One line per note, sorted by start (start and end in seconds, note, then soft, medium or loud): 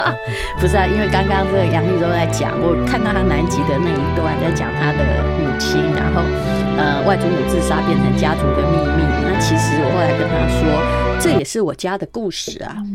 0.00 0.29 E5 soft
0.06 0.29 A4 soft
0.06 0.46 A4 soft
0.31 0.42 G4 soft
0.44 0.56 B4 soft
0.55 0.99 D2 soft
0.55 1.56 D3 soft
0.55 1.02 F#4 soft
0.55 1.30 A4 soft
0.71 2.54 A3 soft
0.79 1.28 D4 soft
0.79 1.28 F#4 soft
0.79 1.28 A4 soft
0.87 1.20 A4 soft
1.04 1.49 D2 soft
1.04 2.02 A4 soft
1.04 1.56 F#5 soft
1.28 1.54 D4 soft
1.28 1.54 F#4 soft
1.28 1.53 A4 soft
1.28 1.55 D5 soft
1.38 1.56 F#4 soft
1.54 1.98 A1 soft
1.54 1.97 A2 soft
1.54 2.55 A2 soft
1.54 1.78 C4 soft
1.54 1.79 E4 soft
1.54 1.78 A4 soft
1.54 1.93 E5 medium
1.71 2.55 E3 soft
1.80 2.26 C4 soft
1.80 2.26 E4 soft
1.80 2.28 A4 soft
1.87 2.19 A4 soft
1.87 2.00 D5 soft
2.00 2.47 A1 soft
2.00 2.47 A2 soft
2.00 2.53 G4 soft
2.00 2.38 E5 soft
2.00 2.55 E5 soft
2.20 2.55 A4 soft
2.27 2.52 C4 soft
2.27 2.52 E4 soft
2.27 2.53 A4 soft
2.37 2.55 E4 soft
2.37 2.49 D5 soft
2.49 2.96 B1 soft
2.49 3.52 B2 soft
2.49 2.96 B2 soft
2.49 2.88 D5 soft
2.54 3.49 F#4 soft
2.69 3.52 F#3 soft
2.77 3.25 B3 soft
2.77 3.25 F#4 soft
2.85 3.16 F#4 soft
2.85 2.98 F#5 soft
2.99 3.45 B1 soft
2.99 3.44 B2 soft
2.99 4.50 B4 soft
2.99 3.36 D5 medium
3.17 3.52 F#4 soft
3.26 3.49 B3 soft
3.26 3.50 F#4 soft
3.33 3.64 B3 soft
3.37 3.47 B4 soft
3.48 3.93 E1 soft
3.48 3.93 E2 soft
3.48 4.49 E3 soft
3.48 3.74 G3 soft
3.48 3.74 B3 soft
3.48 3.74 G4 soft
3.48 3.99 G4 soft
3.48 3.85 B4 medium
3.65 4.49 B3 soft
3.75 4.23 G3 soft
3.75 4.23 B3 soft
3.75 4.22 G4 soft
3.82 4.14 G4 soft
3.87 3.97 A4 soft
3.98 4.42 E1 soft
3.98 4.42 E2 soft
3.98 4.47 E4 soft
3.98 4.38 B4 medium
3.98 4.49 E5 soft
4.15 4.50 G4 soft
4.23 4.48 G3 soft
4.23 4.48 B3 soft
4.23 4.47 G4 soft
4.31 4.49 E4 soft
4.36 4.48 C5 soft
4.46 4.90 D2 soft
4.46 4.91 D2 soft
4.46 5.43 D3 soft
4.46 4.96 F#4 soft
4.46 5.22 A4 medium
4.64 5.58 A3 soft
4.73 5.20 A3 soft
4.73 5.20 D4 soft
4.73 5.21 F#4 soft
4.80 5.11 F#4 soft
4.95 5.39 D2 soft
4.95 6.39 F#4 medium
4.95 5.92 D5 soft
5.12 5.76 F#4 soft
5.20 5.68 A3 soft
5.20 5.69 D4 soft
5.20 5.68 F#4 soft
5.20 5.47 D5 medium
5.28 6.24 D4 soft
5.44 5.88 D2 soft
5.44 6.44 D3 soft
5.44 5.81 F#5 medium
5.59 6.43 A3 soft
5.69 6.17 A3 soft
5.69 6.17 D4 soft
5.69 6.16 F#4 soft
5.77 6.08 F#4 soft
5.82 5.94 E5 medium
5.93 6.36 D2 soft
5.93 6.36 D2 medium
5.93 6.44 D5 soft
5.93 6.30 F#5 medium
6.09 6.44 F#4 soft
6.18 6.42 A3 soft
6.18 6.42 D4 soft
6.18 6.42 F#4 soft
6.25 6.44 D4 soft
6.31 6.42 E5 medium
6.42 6.85 C2 medium
6.42 6.85 C2 soft
6.42 7.37 C3 soft
6.42 6.65 C4 soft
6.42 6.65 E4 soft
6.42 6.90 G4 soft
6.42 6.65 G4 soft
6.42 6.82 E5 medium
6.58 7.54 G3 soft
6.66 7.14 C4 soft
6.66 7.14 E4 soft
6.66 7.14 G4 soft
6.73 7.04 G4 soft
6.81 6.94 G5 medium
6.90 7.34 C2 medium
6.90 7.34 C2 soft
6.90 7.39 A4 soft
6.90 7.86 E5 soft
6.90 7.28 E5 medium
7.05 7.71 G4 soft
7.16 7.63 C4 soft
7.16 7.62 E4 soft
7.16 7.62 G4 soft
7.22 8.19 E4 soft
7.29 7.40 C5 medium
7.39 7.82 C2 medium
7.39 7.82 C2 soft
7.39 8.38 C3 soft
7.39 8.37 G4 medium
7.39 7.75 C5 medium
7.56 8.38 G3 soft
7.63 8.11 C4 soft
7.63 8.10 E4 soft
7.63 8.10 G4 soft
7.72 8.02 G4 soft
7.76 7.81 B4 medium
7.87 8.30 C2 soft
7.87 8.31 C2 medium
7.87 8.38 E5 soft
8.04 8.38 G4 soft
8.11 8.36 C4 soft
8.11 8.36 E4 soft
8.11 8.35 G4 soft
8.21 8.38 E4 soft
8.36 8.79 D2 medium
8.36 8.80 D2 medium
8.36 9.35 D3 soft
8.36 8.85 F#4 medium
8.36 8.87 D5 medium
8.53 9.16 A3 soft
8.58 9.07 A3 soft
8.58 9.07 F#4 soft
8.70 9.00 F#4 soft
8.84 9.27 D2 medium
8.84 9.32 D4 medium
8.84 9.21 F#5 medium
8.84 9.36 F#5 soft
9.02 9.35 F#4 soft
9.08 9.32 A3 soft
9.08 9.32 F#4 soft
9.17 10.32 A3 soft
9.23 9.28 F#5 medium
9.31 9.76 A1 medium
9.31 9.76 A2 medium
9.31 10.32 A2 soft
9.31 9.56 C4 soft
9.31 9.55 E4 soft
9.31 9.82 E4 medium
9.31 9.54 A4 soft
9.31 9.84 A5 medium
9.49 10.32 E3 soft
9.55 10.03 C4 soft
9.55 10.04 E4 soft
9.55 10.03 A4 soft
9.65 9.96 A4 soft
9.81 10.24 A1 medium
9.81 10.24 A2 medium
9.81 10.29 C5 medium
9.81 10.32 E5 soft
9.81 10.18 E5 medium
9.97 10.31 A4 soft
10.04 10.29 C4 soft
10.04 10.29 E4 soft
10.04 10.28 A4 soft
10.12 10.31 E4 soft
10.19 10.28 F#5 medium
10.29 10.72 B1 medium
10.29 11.28 B2 medium
10.29 10.72 B2 medium
10.29 11.25 B4 medium
10.29 10.77 E5 medium
10.44 11.28 F#3 soft
10.54 11.00 B3 soft
10.54 11.00 D4 soft
10.54 11.01 F#4 soft
10.61 10.93 F#4 soft
10.77 11.21 B1 medium
10.77 11.20 B2 medium
10.77 11.39 B4 soft
10.77 11.15 D5 medium
11.01 11.25 B3 soft
11.01 11.26 D4 soft
11.01 11.26 F#4 soft
11.10 11.39 B3 soft
11.10 11.26 F#5 medium
11.25 11.39 E1 medium
11.25 11.39 E2 medium
11.25 11.39 E3 medium
11.25 11.39 G3 soft
11.25 11.39 B3 soft
11.25 11.39 G4 soft
11.25 11.39 G4 medium
11.25 11.39 E5 medium